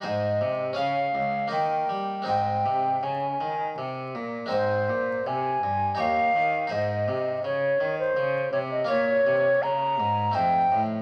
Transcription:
X:1
M:3/4
L:1/16
Q:1/4=82
K:Ab
V:1 name="Flute"
e4 f4 g4 | g4 a4 z4 | c4 a4 f4 | e4 d3 c3 d e |
d4 b4 g3 z |]
V:2 name="Harpsichord"
[A,EAc]4 [DAf]4 [B,Ee]4 | [A,CEe]12 | [A,CEc]8 [EGd]4 | [EAc]12 |
[B,Fd]8 [=A,Ec]4 |]
V:3 name="Harpsichord" clef=bass
A,,2 C,2 D,2 D,,2 E,2 G,2 | A,,2 C,2 D,2 E,2 C,2 B,,2 | A,,2 B,,2 C,2 G,,2 E,,2 E,2 | A,,2 C,2 D,2 E,2 D,2 C,2 |
B,,2 C,2 D,2 A,,2 F,,2 =A,,2 |]
V:4 name="Cello" clef=bass
A,,2 C,2 D,2 D,,2 E,2 G,2 | A,,2 C,2 D,2 E,2 C,2 B,,2 | A,,2 B,,2 C,2 G,,2 E,,2 E,2 | A,,2 C,2 D,2 E,2 D,2 C,2 |
B,,2 C,2 D,2 A,,2 F,,2 =A,,2 |]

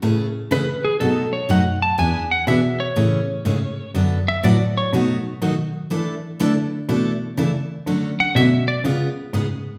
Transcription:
X:1
M:4/4
L:1/8
Q:"Swing" 1/4=122
K:A
V:1 name="Electric slide guitar"
z2 B G A c f a | g f e c4- c | z e d c z4 | z8 |
z f e d z4 |]
V:2 name="Steel-string acoustic guitar"
[C,E,A,CG] z [C,E,A,CG] z [B,,F,A,^DF] z [B,,F,A,DF] z | [E,B,DG] z [E,B,DG] z [C,E,A,CG] z [C,E,A,CG] z | [D,F,B,FA] z [D,F,B,FA] z [B,,F,A,^DF] z [B,,F,A,DF] z | [E,A,DEA] z [E,A,DEA] z [E,A,DEA] z [E,A,DEA] z |
[D,F,A,CF] z [D,F,A,CF] z [C,G,B,^EG] z [C,G,B,EG] z |]
V:3 name="Cello" clef=bass
A,,2 C,2 B,,2 F,,2 | E,,2 B,,2 A,,2 G,,2 | F,,2 A,,2 B,,2 ^D,2 | E,2 D,2 B,,2 C,2 |
D, D, B,,2 C,2 G,,2 |]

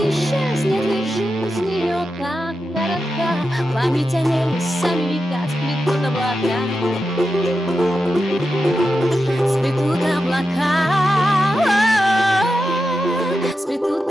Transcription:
X:1
M:4/4
L:1/16
Q:"Swing" 1/4=89
K:Dm
V:1 name="Distorted electric guitar" clef=bass
D,,4 A,,4- A,, F,,6- F,, | G,, D,,2 F,, C,6 F,,6 | D,,4 A,,4- A,, F,,6- F,, | G,, D,,2 F,, C,6 F,,6 |
D,,4 A,,4- A,, F,,6- F,, |]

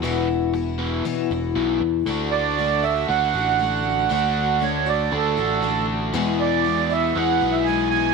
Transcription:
X:1
M:4/4
L:1/16
Q:1/4=118
K:Dlyd
V:1 name="Accordion"
z16 | z2 d4 e2 f8 | f4 c2 d2 A6 z2 | z2 d4 e2 f3 e g2 g2 |]
V:2 name="Twelve-string acoustic guitar"
[E,,B,,E,B,EF]4 [E,B,EF]4 [E,,B,,E,B,EF]2 [B,EF]6 | [D,A,DF]4 [D,A,DF]2 [A,DF]4 [A,DF]2 [D,A,DF]4 | [D,A,DF]4 [D,A,DF]2 [A,DF]4 [A,DF]2 [D,A,DF]4 | [E,,B,,E,G,B,E]4 [E,G,B,E]2 [E,G,B,E]4 [E,G,B,E]2 [E,G,B,E]4 |]
V:3 name="Overdriven electric guitar" clef=bass
[E,,B,,E,]2 [E,,B,,]2 [E,,B,,]2 [E,,B,,E,]2 [E,,B,,]2 [E,,B,,]2 [E,,B,,E,]2 [E,,B,,]2 | [D,A,DF]8 [D,A,DF]8 | [D,A,DF]8 [D,A,DF]8 | [E,,B,,E,G,B,G]8 [E,,B,,E,G,B,G]8 |]
V:4 name="Picked electric bass" clef=bass
E,,,8 z2 E,,,2 B,,,2 E,,2 | D,,8 D,,2 A,,,6 | D,,8 D,,2 A,,,6 | E,,8 E,,2 B,,,6 |]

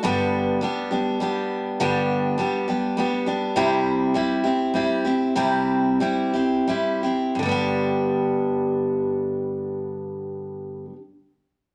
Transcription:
X:1
M:3/4
L:1/8
Q:1/4=96
K:G
V:1 name="Steel-string acoustic guitar"
[G,,D,G,B,DG]2 [G,B,DG] [G,B,DG] [G,B,DG]2 | [G,,D,G,B,DG]2 [G,B,DG] [G,B,DG] [G,B,DG] [G,B,DG] | [C,G,CEG]2 [G,CEG] [CEG] [G,CEG] [CEG] | [C,G,CEG]2 [G,CEG] [CEG] [G,CEG] [CEG] |
[G,,D,G,B,DG]6- | [G,,D,G,B,DG]6 |]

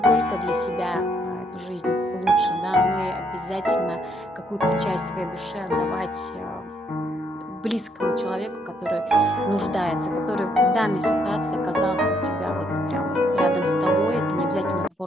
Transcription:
X:1
M:3/4
L:1/16
Q:1/4=63
K:G#m
V:1 name="Upright piano"
f2 B6 z2 g2 | f4 e4 c4 | A8 B3 e | g6 f2 e3 c |
d4- d B c B c4 |]
V:2 name="Upright piano" clef=bass
D,,4 F,4 [B,F]4 | C,,4 [B,G]4 [C,,E,=A,=A]4 | D,,4 D,4 [A,=G]4 | G,,, B, D,, D, B, A, B, D, D,, D, B, D,, |
=G,,, C =G,, D, C B, C D, G,, D, C G,, |]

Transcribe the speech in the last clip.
только для себя а, эту жизнь лучше, да, но и обязательно какую-то часть своей души отдавать а, близкому человеку, который нуждается, который в данной ситуации оказался у тебя вот прям вот рядом с тобой, это не обязательно твой